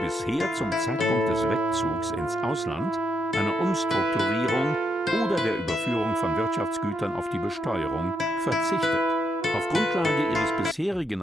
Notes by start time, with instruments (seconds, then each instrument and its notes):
Already playing: trumpet F4, koto A4 B4
0.40 trumpet E4, koto F4
0.72 koto E4
0.99 koto A2 A4, trumpet E4
2.17 trumpet F4
2.75 trumpet E4
3.33 trumpet E4, koto A4
3.91 koto B4
4.19 koto B4
4.48 trumpet F4, koto A4
5.07 koto C5
5.11 trumpet E4
5.37 koto B4
5.68 trumpet E4, koto E5
6.92 trumpet F4
7.55 trumpet E4
8.17 trumpet E4, koto E4
8.52 koto E4
8.83 koto B4
9.42 trumpet F4, koto A4
9.75 koto B4
10.02 trumpet E4, koto A4
10.35 koto F4
10.63 trumpet E4, koto E4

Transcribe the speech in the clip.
bisher zum Zeitpunkt des Wegzugs ins Ausland eine Umstrukturierung oder der Überführung von Wirtschaftsgütern auf die Besteuerung verzichtet. Auf Grundlage ihres bisherigen